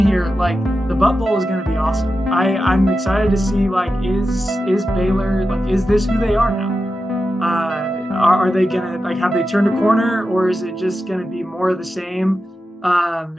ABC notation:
X:1
M:4/4
L:1/16
Q:1/4=149
K:Am
V:1 name="Synth keys"
A,2 C4 C4 C2 e4 | A,2 C4 C4 C2 e4 | G,2 B,4 B,4 B,2 e4 | G,2 B,4 B,4 B,2 e4 |
G,2 B,4 B,4 B,2 e4 | G,2 B,4 B,4 B,2 e4 | [A,CE]16- | [A,CE]16 |]
V:2 name="808-style bass" clef=bass
A,,,4 A,,2 A,,,6 z4 | A,,,3 B,,,3/2 A,,,3/2 z4 A,,,2 z2 A,,,2 | E,,,4 z2 E,,,6 z4 | E,,,8- E,,,2 E,,,4 E,,,2 |
z16 | z16 | z16 | z16 |]